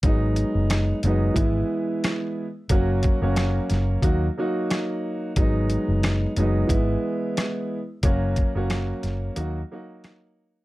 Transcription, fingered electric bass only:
X:1
M:4/4
L:1/16
Q:"Swing 16ths" 1/4=90
K:G#m
V:1 name="Fingered electric bass" clef=bass
G,,,3 F,,,3 F,,,2 G,,,2 z6 | F,,,3 F,,,3 F,,,2 D,,2 z6 | G,,,3 F,,,3 F,,,2 G,,,2 z6 | F,,,3 F,,,3 F,,,2 D,,2 z6 |]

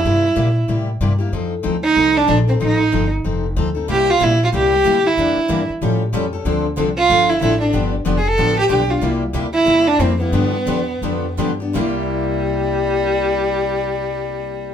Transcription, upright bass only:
X:1
M:4/4
L:1/8
Q:"Swing" 1/4=187
K:Cmix
V:1 name="Upright bass" clef=bass
G,,2 B,,2 A,,2 G,,2 | F,,2 D,,2 C,,2 B,,,2 | A,,,2 G,,,2 F,,,2 D,,2 | C,,2 B,,,2 C,,2 D,,2 |
E,, z G,, z A,,2 ^E,,2 | D,,2 C,,2 G,,,2 A,,,2 | G,,,2 F,,,2 A,,,2 =B,,,2 | C,,2 D,,2 E,,2 F,,2 |
G,,2 E,,2 F,,2 G,,2 | C,,8- | C,,8 |]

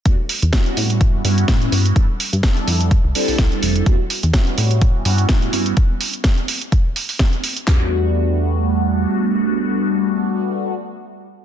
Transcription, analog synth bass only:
X:1
M:4/4
L:1/16
Q:"Swing 16ths" 1/4=126
K:Edor
V:1 name="Analog synth bass" clef=bass
E,, z2 E,, z2 A,,3 G,, G,,2 A,,2 G,,2 | G,, z2 G,, z2 =F,,3 =C,, z C,, C,, z =F,,,2 | E,, z2 E,, z2 A,,3 G,, G,,2 A,,2 G,,2 | z16 |
E,,12 z4 | z16 |]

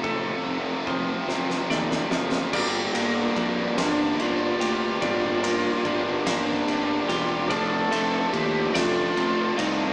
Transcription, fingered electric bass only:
X:1
M:6/8
L:1/8
Q:3/8=48
K:Gm
V:1 name="Fingered electric bass" clef=bass
F,,, F,,, F,,, F,,, E,, ^F,,, | G,,, G,,, F,, G,,, G,,, D,, | G,,,2 G,,, G,,, G,,, =E,,, | F,,, F,,, E,, F,,, F,,, C,, |]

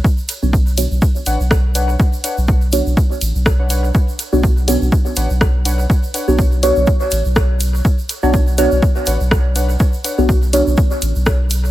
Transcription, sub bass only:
X:1
M:4/4
L:1/16
Q:"Swing 16ths" 1/4=123
K:Bm
V:1 name="Sub bass" clef=bass
z3 B,,,4 B,,, z2 A,,, B,,,4- B,,, | z3 B,,,4 B,,, z2 A,,, B,,,4- B,,, | z3 B,,,4 B,,, z2 A,,, B,,,4- B,,, | z3 B,,,4 B,,, z2 A,,, B,,,4- B,,, |
z3 B,,,4 B,,, z2 A,,, B,,,4- B,,, | z3 B,,,4 B,,, z2 A,,, B,,,4- B,,, |]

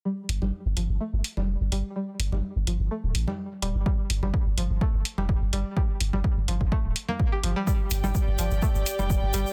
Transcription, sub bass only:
X:1
M:4/4
L:1/16
Q:"Swing 16ths" 1/4=126
K:Cdor
V:1 name="Sub bass" clef=bass
z2 G,,, G,,, z G,,, G,,, G,,, z G,,, z F,,,2 G,,, G,,, z | z2 G,,, G,,, z G,,, G,,, G,,, z D,,, A,,, z3 D,,, G,,, | z2 G,,, G,,, z G,,, G,,, G,,, z G,,, z F,,,2 G,,, G,,, z | z2 G,,, G,,, z G,,, G,,, G,,, z D,,, z4 G,,, z |
z2 G,,, G,,, z G,,, G,,, G,,, z G,,, z F,,,2 G,,, G,,, z |]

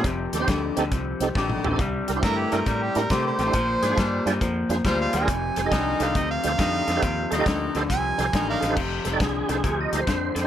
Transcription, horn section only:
X:1
M:4/4
L:1/8
Q:"Swing" 1/4=138
K:Fmix
V:1 name="Horn section"
z [G,A,EG]2 z3 [G,A,EG]2 | z2 [=E,B,D=E]2 z2 [G,B,DG]2 | z [D,_A,CD]2 z3 [F,A,CF]2 | z2 [E,G,A,E]2 z2 [E,G,A,E]2 |
z [E,G,A,E]2 z3 [E,G,A,E]2 | z8 |]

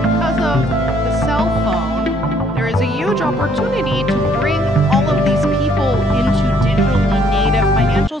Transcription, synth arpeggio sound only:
X:1
M:4/4
L:1/16
Q:1/4=89
K:Gmix
V:1 name="Synth arpeggio sound" clef=bass
A,, z A, C, A,, A,, z D, A, A,, A, z E D, A,, C, | G,, z G, B,, G,, G,, z B,, G, G,, G, z D, G, B,, G, | G,, z G, B,, G,, G,, z B,, G, G,, G, z D, G, B,, G, |]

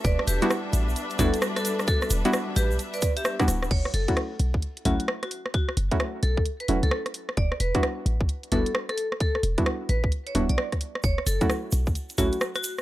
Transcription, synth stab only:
X:1
M:4/4
L:1/16
Q:"Swing 16ths" 1/4=131
K:F#phr
V:1 name="Synth stab"
z3 [G,B,DEF] z6 [G,B,DEF] z4 z | z3 [G,B,DEF] z8 z [G,B,DEF] z2 | z3 [F,A,CEF] z6 [F,A,CEF] z4 z | z3 [F,A,CEF] z6 [F,A,CEF] z4 z |
z3 [G,B,DEF] z6 [G,B,DEF] z4 z | z3 [G,B,DEF] z6 [G,B,DEF] z4 z | z3 [F,A,CEF] z6 [F,A,CEF] z4 z |]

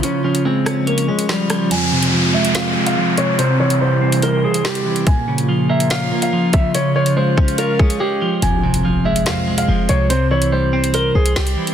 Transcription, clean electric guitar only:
X:1
M:4/4
L:1/8
Q:1/4=143
K:Fm
V:1 name="Clean electric guitar" clef=bass
D, F, A, D d D F, F, | F,, C, F, A, C A, F, C, | C, =E, G, C c C G, E, | B,, D, F, B, D B, F, D, |
D, F, A, D d D A, F, | F,, C, F, A, C A, F, C, | C, =E, G, C c C G, E, |]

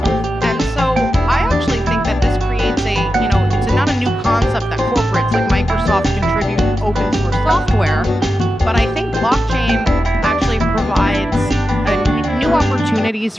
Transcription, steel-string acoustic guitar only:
X:1
M:12/8
L:1/8
Q:3/8=110
K:G
V:1 name="Steel-string acoustic guitar"
[E,A,CG] z [E,A,CG] z2 [E,A,CG] [B,DG] z [B,DG] z2 [B,DG] | [F,B,DF] z [F,B,DF] z2 [F,B,DF] z2 [F,DF] z2 [F,B,D] | [E,A,CG] z [E,A,CG] z2 [E,A,CG] [B,DG] z [B,DG] z2 [B,DG] | [F,B,DF] z [F,B,DF] z2 [F,B,DF] z2 [F,B,DF] z2 [F,B,DF] |
[E,A,CG] z [E,A,CG] z2 [E,A,CG] [B,DG] z [B,DG] z2 [B,DG] | [B,DG] z [B,DG] z2 [B,DG] z2 [B,DG] z2 [B,DG] |]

